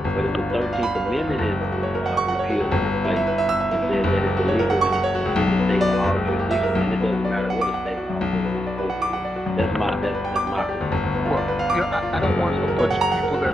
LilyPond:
\new Staff \with { instrumentName = "Grand piano" } { \time 6/8 \key b \minor \tempo 4. = 90 << { r4. r16 b''8 r8. | r4. r16 cis'''8 r8. | r4. r16 e'''8 r8. | r4. r16 cis'''8 r8. |
r4 d''8 r4 e''8 | r4. r16 d'''8 r8. | r4. r16 d'''8 r8. | r4. r16 d'''8 r8. |
r4. r16 d'''8 r8. | r4. r16 ais''8 r8. | } \\ { g,,16 d,16 d'16 f'16 b'16 d''16 f''8 f''16 b'16 f'16 d,16 | fis,,16 cis,16 ais16 fis'16 cis''16 ais'16 fis''8 fis''16 cis''16 fis'16 cis,16 | g,,16 g,16 b16 e'16 e''16 b'16 e''8 e''16 e'16 b16 g,16 | fis,,16 cis,16 ais16 fis'16 cis''16 ais'16 fis''8 fis''16 cis''16 fis'16 cis,16 |
b,,16 fis,16 b16 fis'8 b'16 fis,,16 cis,16 ais16 g'8 ais'16 | b,,16 fis,16 b16 fis'16 d''16 b'16 fis''8 fis''16 d''16 fis'16 fis,16 | b,,16 fis,16 b16 fis'16 d''16 b'16 fis''8 fis''16 d''16 fis'16 fis,16 | g,,16 d,16 b16 g'16 d''16 b'16 g''8 g''16 d''16 g'16 d,16 |
g,,16 d,16 b16 f'16 d''16 b'16 f''8 f''16 d''16 f'16 d,16 | fis,,16 cis,16 cis'16 fis'16 ais'16 cis''16 fis''8 fis''16 ais'16 fis'16 cis,16 | } >> }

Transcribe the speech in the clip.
But if the Thirteenth Amendment is, is uh, repealed and replaced and says that it's illegal in, in any state or all jurisdictions, then it doesn't matter what a state law says. It's over with. That's my that's that's my. Well, you know, I, I don't want a bunch of people that